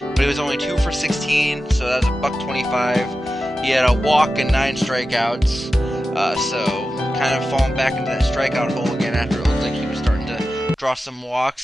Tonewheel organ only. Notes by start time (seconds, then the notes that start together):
Already playing: D3 A3 C4 D4 A4
0.17 D3 B3 G4
1.09 A3 F#4
2.02 E3 G3 B3 G4
3.88 C3 A3
5.73 E3 B3 G4
7.60 D3 F#3 A3 F#4
9.45 D3 F#3 C4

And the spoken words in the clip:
but he was only two for 16, so that was a buck 25. He had a walk and nine strikeouts. Uh, so kind of falling back into that strikeout hole again after it looked like he was starting to draw some walks.